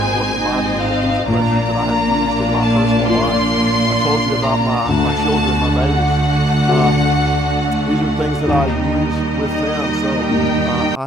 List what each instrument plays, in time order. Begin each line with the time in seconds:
Already playing: double bass section G#1, felt piano G#2 C4 D#4 G#4, cello section G#2, viola section C4 D#4, violin section G#4 C5 G#5
0.35 viola section C4 D#4, violin section C5 D#5
0.81 violin section F5
1.26 double bass section A#1, cello section A#2, felt piano A#2, viola section A#3 D4, violin section F4 D5 A#5
2.62 violin section A5
3.08 felt piano A#3 D4 F4, violin section C6
4.42 violin section A#5
4.87 double bass section D2, felt piano D2, cello section D3, viola section A3 D4, violin section F#4 F#5 A5
5.77 violin section F#5
6.68 felt piano A3 D4 F#4
8.47 double bass section D#2, felt piano D#2, cello section D#3, viola section G3 D#4, violin section A#4 D#5
9.38 violin section D#5
10.29 felt piano G3 A#3 D#4, violin section G5